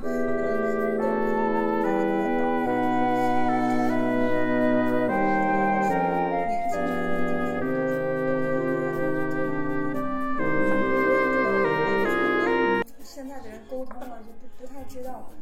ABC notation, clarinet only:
X:1
M:3/4
L:1/8
Q:1/4=72
K:Bphr
V:1 name="Clarinet"
G2 F E3 | ^D D3 D2 | [K:Cm] E2 _D z =B, B, | C2 F E D C |
E G3 F2 |]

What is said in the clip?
可能都很一般，可能大家都在等待，就是。嗯，我我不知道是年轻人已经是都是抖音音乐的鉴赏能力了吗？嗯，我也不知道，就也不怎么和现在的人沟通了，就不不太知道。